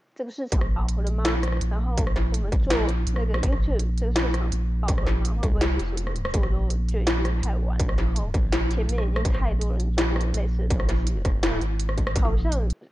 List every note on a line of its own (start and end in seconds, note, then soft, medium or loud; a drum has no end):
0.52 1.60 A#1 medium
0.52 kick loud
0.52 closed hi-hat medium
0.61 cross-stick medium
0.89 closed hi-hat medium
1.07 closed hi-hat soft
1.25 snare loud
1.25 closed hi-hat medium
1.43 cross-stick medium
1.43 closed hi-hat soft
1.48 cross-stick soft
1.52 cross-stick soft
1.57 cross-stick soft
1.61 2.14 A#1 medium
1.61 closed hi-hat medium
1.98 kick loud
1.98 closed hi-hat medium
2.07 cross-stick medium
2.16 2.51 A#1 medium
2.16 snare soft
2.34 closed hi-hat medium
2.52 3.05 A#1 medium
2.52 kick loud
2.52 closed hi-hat soft
2.70 snare loud
2.70 closed hi-hat medium
2.89 closed hi-hat soft
3.07 3.42 A#1 medium
3.07 closed hi-hat medium
3.16 cross-stick soft
3.34 cross-stick medium
3.43 4.51 A#1 loud
3.43 kick loud
3.43 closed hi-hat medium
3.53 cross-stick medium
3.79 closed hi-hat medium
3.98 closed hi-hat soft
4.16 snare loud
4.16 closed hi-hat medium
4.34 cross-stick medium
4.34 closed hi-hat soft
4.52 5.05 A#1 medium
4.52 closed hi-hat medium
4.88 kick loud
4.88 closed hi-hat medium
4.98 cross-stick medium
5.07 5.42 A#1 medium
5.07 snare soft
5.25 closed hi-hat medium
5.43 5.78 C2 medium
5.43 kick loud
5.43 closed hi-hat soft
5.61 snare loud
5.61 closed hi-hat medium
5.79 6.33 F1 medium
5.79 closed hi-hat soft
5.97 closed hi-hat medium
6.07 cross-stick soft
6.16 closed hi-hat soft
6.25 cross-stick medium
6.34 7.42 A#1 loud
6.34 kick loud
6.34 closed hi-hat medium
6.43 cross-stick medium
6.70 closed hi-hat medium
6.89 closed hi-hat soft
7.07 snare loud
7.07 closed hi-hat medium
7.25 cross-stick medium
7.25 closed hi-hat soft
7.43 7.96 A#1 loud
7.43 closed hi-hat medium
7.80 kick loud
7.80 closed hi-hat medium
7.89 cross-stick medium
7.98 8.33 A#1 loud
7.98 snare soft
8.16 closed hi-hat medium
8.34 8.87 A#1 medium
8.34 kick medium
8.34 closed hi-hat soft
8.52 snare loud
8.52 closed hi-hat medium
8.71 closed hi-hat soft
8.89 9.24 A#1 medium
8.89 closed hi-hat medium
8.98 cross-stick soft
9.16 cross-stick medium
9.25 10.33 A#1 loud
9.25 kick loud
9.25 closed hi-hat medium
9.35 cross-stick medium
9.61 closed hi-hat medium
9.80 closed hi-hat soft
9.98 snare loud
9.98 closed hi-hat medium
10.16 cross-stick medium
10.21 closed hi-hat soft
10.34 10.87 A#1 medium
10.34 closed hi-hat medium
10.70 kick loud
10.70 closed hi-hat medium
10.80 cross-stick medium
10.89 11.24 A#1 medium
10.89 snare soft
10.89 closed hi-hat soft
11.07 closed hi-hat medium
11.25 11.60 F1 medium
11.25 kick loud
11.25 cross-stick soft
11.25 closed hi-hat soft
11.43 snare loud
11.43 closed hi-hat medium
11.61 12.14 G#1 loud
11.61 closed hi-hat soft
11.80 closed hi-hat medium
11.89 cross-stick medium
11.98 kick medium
11.98 closed hi-hat soft
12.07 cross-stick medium
12.16 12.73 A#1 loud
12.16 kick loud
12.16 closed hi-hat medium
12.25 cross-stick medium
12.52 closed hi-hat medium